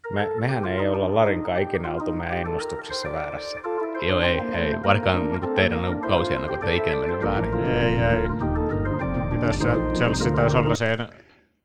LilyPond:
<<
  \new Staff \with { instrumentName = "Pipe organ" } { \time 3/4 \key bes \major \tempo 4 = 100 << { bes'16 a'8 g'16 f'16 ees'16 d'8 ees'8 g'8 | f'16 ees'8 g'16 a'16 bes'8 c''16 d''4 | a'8 c''4. bes'4 | a'8 bes'8 c''4 d''16 e''16 d''16 c''16 |
bes'2 g'16 a'16 bes'16 c''16 | d''4 c''4 bes'4 | } \\ { r2. | r2. | f'16 e'8 d'16 c'16 bes16 a8 bes8 d'8 | c'16 bes8 d'16 e'16 f'8 g'16 a'4 |
d'8 f'4. ees'4 | c'8 d'8 ees'4 f'16 g'16 f'16 ees'16 | } >> }
  \new Staff \with { instrumentName = "Pipe organ" } { \clef bass \time 3/4 \key bes \major r2. | r2. | r2. | r2. |
<bes,, bes,>16 <a,, a,>8 <g,, g,>16 <f,, f,>16 <ees,, ees,>16 <d,, d,>8 <ees,, ees,>8 <g,, g,>8 | <f,, f,>16 <ees,, ees,>8 <g,, g,>16 <a,, a,>16 <bes,, bes,>8 <c, c>16 <d, d>4 | }
>>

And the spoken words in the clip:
Me, mehän ei olla Larinkaan ikinä oltu meidän ennustuksissa väärässä. Joo, ei, ei. Varkaan niin teidän kausien kun ei ikinä mennyt väärin. Ei, ei. Mitäs se Chelsea taisi olla se